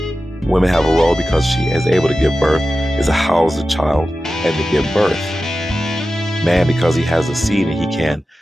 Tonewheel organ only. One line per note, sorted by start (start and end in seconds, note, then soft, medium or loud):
0.00 0.39 G#3 medium
0.00 0.39 D4 medium
0.00 0.39 E4 medium
0.42 3.89 C#4 soft
0.42 3.89 G4 medium
0.42 3.89 A4 medium
3.90 7.38 D4 soft
3.90 7.39 E4 soft
3.90 7.39 G#4 medium
7.42 8.16 C#4 soft
7.42 8.16 G4 soft
7.42 8.16 A4 medium